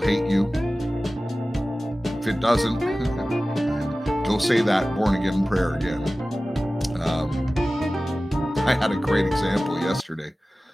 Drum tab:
CC |------------------------------|------------------------------|------------------------------|x-----------------------------|
HH |x--x--x--x--x--x--x--x--x--x--|x--x--x--x--x--x--x--x--x--x--|x--x--x--x--x--x--x--x--x-----|---x--x--x--x--x--x--x--x--x--|
SD |---------o--o-----------o-----|------------o-----------o-----|------------o-----------o--o--|------------o-----------o-----|
FT |------------------------------|------------------------------|-----------------------------o|------------------------------|
BD |o-----o-----------o-----------|o-----o-----------o-----------|o-----o--o--------o--o--------|o--------o-----------o--------|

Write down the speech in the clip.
hate you. If it doesn't, go say that born again prayer again. Um, I had a great example yesterday.